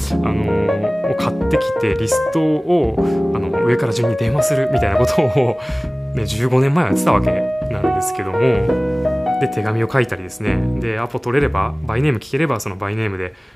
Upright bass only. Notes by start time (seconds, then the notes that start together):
Already playing: C#2
0.12 D#2
1.41 C#2
1.91 D#2
2.83 C#2
2.98 D#2
4.27 C#2
4.77 D#2
5.69 C2
5.84 C#2
7.12 B1
7.61 C#2
8.54 B1
8.69 C#2
10.47 B1
11.40 C#2
11.55 D#2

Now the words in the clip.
あのを買ってきてリストをあの上から順に電話するみたいなことを、ね、15年前はやってたわけなんですけども で手紙を書いたりですねでアポ取れればバイネーム聞ければそのバイネームで